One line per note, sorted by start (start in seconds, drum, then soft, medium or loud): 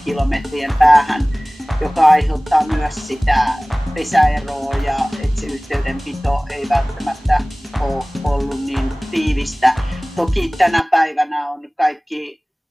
0.08 snare medium
0.08 closed hi-hat soft
0.08 high conga medium
0.08 low conga loud
0.08 shaker medium
0.19 kick loud
0.19 closed hi-hat medium
0.19 ride medium
0.19 shaker medium
0.34 snare medium
0.34 closed hi-hat soft
0.34 shaker soft
0.44 cross-stick medium
0.44 closed hi-hat medium
0.44 open hi-hat loud
0.44 ride medium
0.44 high conga medium
0.59 closed hi-hat soft
0.59 shaker medium
0.69 kick loud
0.69 snare loud
0.69 clap loud
0.69 closed hi-hat medium
0.69 ride medium
0.69 shaker medium
0.84 cross-stick medium
0.84 closed hi-hat soft
0.84 high conga medium
0.84 shaker soft
0.95 snare medium
0.95 closed hi-hat medium
0.95 open hi-hat loud
0.95 ride medium
1.09 snare medium
1.09 closed hi-hat soft
1.09 shaker medium
1.20 kick loud
1.20 closed hi-hat medium
1.20 ride medium
1.20 high conga medium
1.20 shaker medium
1.34 snare soft
1.34 snare medium
1.34 closed hi-hat soft
1.34 shaker soft
1.45 closed hi-hat medium
1.45 open hi-hat loud
1.45 ride medium
1.60 snare medium
1.60 closed hi-hat soft
1.60 high conga medium
1.60 shaker medium
1.70 kick loud
1.70 snare loud
1.70 clap loud
1.70 closed hi-hat medium
1.70 ride medium
1.70 shaker soft
1.85 snare medium
1.85 closed hi-hat soft
1.85 low conga medium
1.85 shaker soft
1.96 closed hi-hat medium
1.96 open hi-hat loud
1.96 ride medium
1.96 high conga medium
2.10 closed hi-hat soft
2.10 low conga medium
2.10 shaker medium
2.21 kick loud
2.21 closed hi-hat medium
2.21 ride medium
2.21 shaker medium
2.35 closed hi-hat soft
2.35 high conga medium
2.35 shaker soft
2.46 cross-stick medium
2.46 closed hi-hat medium
2.46 open hi-hat loud
2.46 ride medium
2.60 snare medium
2.60 closed hi-hat soft
2.60 shaker medium
2.71 kick loud
2.71 snare loud
2.71 clap loud
2.71 closed hi-hat medium
2.71 ride medium
2.71 high conga medium
2.71 shaker medium
2.86 cross-stick medium
2.86 closed hi-hat soft
2.86 shaker soft
2.97 snare medium
2.97 closed hi-hat medium
2.97 open hi-hat loud
2.97 ride medium
3.11 snare soft
3.11 closed hi-hat soft
3.11 high conga medium
3.11 shaker medium
3.22 kick loud
3.22 closed hi-hat medium
3.22 ride medium
3.22 shaker medium
3.36 snare medium
3.36 closed hi-hat soft
3.36 shaker soft
3.47 closed hi-hat medium
3.47 open hi-hat loud
3.47 ride medium
3.47 high conga medium
3.61 snare medium
3.61 snare soft
3.61 closed hi-hat soft
3.61 shaker medium
3.72 kick loud
3.72 snare loud
3.72 clap loud
3.72 closed hi-hat medium
3.72 ride medium
3.72 shaker medium
3.87 closed hi-hat soft
3.87 high conga medium
3.87 low conga medium
3.87 shaker soft
3.98 closed hi-hat medium
3.98 open hi-hat loud
3.98 ride medium
4.12 snare medium
4.12 closed hi-hat soft
4.12 low conga medium
4.12 shaker medium
4.23 kick loud
4.23 closed hi-hat medium
4.23 ride medium
4.23 high conga medium
4.23 shaker medium
4.37 snare medium
4.37 closed hi-hat soft
4.37 shaker soft
4.48 cross-stick medium
4.48 closed hi-hat medium
4.48 open hi-hat loud
4.48 ride medium
4.62 closed hi-hat soft
4.62 high conga medium
4.62 shaker medium
4.73 kick loud
4.73 snare loud
4.73 clap loud
4.73 closed hi-hat medium
4.73 ride medium
4.73 shaker medium
4.87 cross-stick medium
4.87 closed hi-hat soft
4.87 shaker soft
4.98 snare medium
4.98 closed hi-hat medium
4.98 open hi-hat loud
4.98 ride medium
4.98 high conga medium
5.12 snare medium
5.12 closed hi-hat soft
5.12 shaker medium
5.24 kick loud
5.24 closed hi-hat medium
5.24 ride medium
5.24 shaker medium
5.38 snare soft
5.38 snare medium
5.38 closed hi-hat soft
5.38 shaker soft
5.49 closed hi-hat medium
5.49 open hi-hat loud
5.49 ride medium
5.49 high conga medium
5.63 snare medium
5.63 closed hi-hat soft
5.63 shaker medium
5.74 kick loud
5.74 snare loud
5.74 clap loud
5.74 closed hi-hat medium
5.74 ride medium
5.74 shaker medium
5.88 snare soft
5.88 closed hi-hat soft
5.88 high conga medium
5.88 low conga medium
5.88 shaker soft
5.99 closed hi-hat medium
5.99 open hi-hat loud
5.99 ride medium
6.13 closed hi-hat soft
6.13 low conga medium
6.13 shaker medium
6.24 kick loud
6.24 closed hi-hat medium
6.24 ride medium
6.24 high conga medium
6.24 shaker medium
6.39 closed hi-hat soft
6.39 shaker soft
6.50 cross-stick medium
6.50 closed hi-hat medium
6.50 open hi-hat loud
6.50 ride medium
6.64 snare medium
6.64 high conga medium
6.64 shaker medium
6.75 kick loud
6.75 snare loud
6.75 clap loud
6.75 closed hi-hat medium
6.75 ride medium
6.75 shaker medium
6.89 cross-stick medium
6.89 closed hi-hat soft
6.89 shaker soft
7.00 snare medium
7.00 closed hi-hat medium
7.00 open hi-hat loud
7.00 ride medium
7.00 high conga medium
7.14 snare soft
7.14 closed hi-hat soft
7.14 shaker medium
7.25 kick loud
7.25 closed hi-hat medium
7.25 ride medium
7.25 shaker medium
7.39 snare medium
7.39 closed hi-hat soft
7.39 high conga medium
7.39 shaker soft
7.50 closed hi-hat medium
7.50 open hi-hat loud
7.50 ride medium
7.65 snare soft
7.65 snare medium
7.65 closed hi-hat soft
7.65 shaker medium
7.75 kick loud
7.75 snare loud
7.75 clap loud
7.75 closed hi-hat medium
7.75 ride medium
7.75 high conga medium
7.75 shaker medium
7.90 closed hi-hat soft
7.90 low conga medium
7.90 shaker soft
8.01 closed hi-hat medium
8.01 open hi-hat loud
8.01 ride medium
8.15 snare medium
8.15 closed hi-hat soft
8.15 high conga medium
8.15 low conga medium
8.15 shaker medium
8.26 kick loud
8.26 closed hi-hat medium
8.26 ride medium
8.26 shaker medium
8.40 snare medium
8.40 closed hi-hat soft
8.40 shaker soft
8.51 cross-stick medium
8.51 closed hi-hat medium
8.51 open hi-hat medium
8.51 ride medium
8.51 high conga medium
8.65 closed hi-hat soft
8.65 shaker medium
8.76 kick loud
8.76 snare loud
8.76 clap loud
8.76 closed hi-hat medium
8.76 ride medium
8.76 shaker medium
8.91 cross-stick medium
8.91 closed hi-hat soft
8.91 high conga medium
8.91 shaker soft
9.02 snare medium
9.02 closed hi-hat medium
9.02 open hi-hat loud
9.02 ride medium
9.16 snare medium
9.16 closed hi-hat soft
9.16 shaker medium
9.27 kick loud
9.27 closed hi-hat medium
9.27 ride medium
9.27 high conga medium
9.27 shaker medium
9.41 snare soft
9.41 snare medium
9.41 closed hi-hat soft
9.41 shaker soft
9.52 closed hi-hat medium
9.52 open hi-hat loud
9.52 ride medium
9.66 snare medium
9.66 closed hi-hat soft
9.66 high conga medium
9.66 shaker medium
9.77 kick loud
9.77 snare loud
9.77 clap loud
9.77 closed hi-hat medium
9.77 ride medium
9.77 shaker medium
9.91 snare medium
9.91 closed hi-hat soft
9.91 low conga medium
9.91 shaker soft
10.02 closed hi-hat medium
10.02 open hi-hat loud
10.02 ride medium
10.02 high conga medium
10.17 closed hi-hat soft
10.17 low conga loud
10.17 shaker medium
10.28 kick loud
10.28 closed hi-hat medium
10.28 ride medium
10.28 shaker medium
10.42 closed hi-hat soft
10.42 high conga medium
10.42 shaker soft
10.53 cross-stick medium
10.53 closed hi-hat medium
10.53 open hi-hat loud
10.53 ride medium
10.67 snare soft
10.67 snare medium
10.67 closed hi-hat soft
10.67 shaker medium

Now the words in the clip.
kilometrien päähän, joka aiheuttaa myös sitä pesäeroa ja että se yhteydenpito ei välttämättä ole ollut niin tiivistä. Toki tänä päivänä on kaikki,